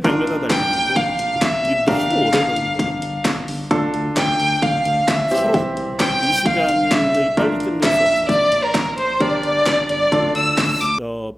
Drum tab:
HH |xxxoxxxx|xxxxxxxo|xxxoxxxx|xxxoxxxx|
CP |--x---x-|--x---x-|--x---x-|--x---x-|
SD |--o---o-|--o---o-|--o---o-|--o---o-|
BD |o-o-o-o-|o-o-o-o-|o-o-o-o-|o-o-o-o-|

HH |xxxoxxxx|xxxxxxxo|
CP |--x---x-|--x---x-|
SD |--o---o-|--o---o-|
BD |o-o-o-o-|o-o-o-o-|